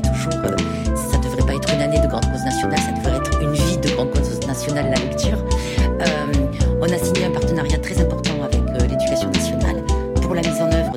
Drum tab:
HH |xxxxxxxx|xxxxxxxx|xxxxxxxx|xxxxxxxx|
SD |--o---oo|--o---oo|--o---oo|--o---oo|
BD |o--ooo-o|o--ooo-o|---ooo-o|o--ooo-o|

HH |xxxxxxxx|
SD |--o---oo|
BD |o--ooo-o|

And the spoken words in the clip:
toujours, ça ne devrait pas être une année de grande cause nationale, ça devrait être une vie de grande cause nationale la lecture. on a signé un partenariat très important avec l'éducation nationale pour la mise en œuvre